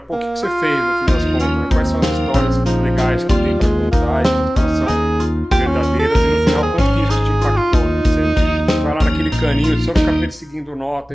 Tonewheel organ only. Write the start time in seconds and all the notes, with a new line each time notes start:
1.07 F3 A#3 D#4
2.02 F3 A#3 D#4
3.29 F3 A#3 C4
6.14 F3 G#3 C#4
6.78 F3 G#3 C5
8.36 F3 A#3 D#4
9.00 F3 A#3 D#4
9.96 G3 A#3 D#4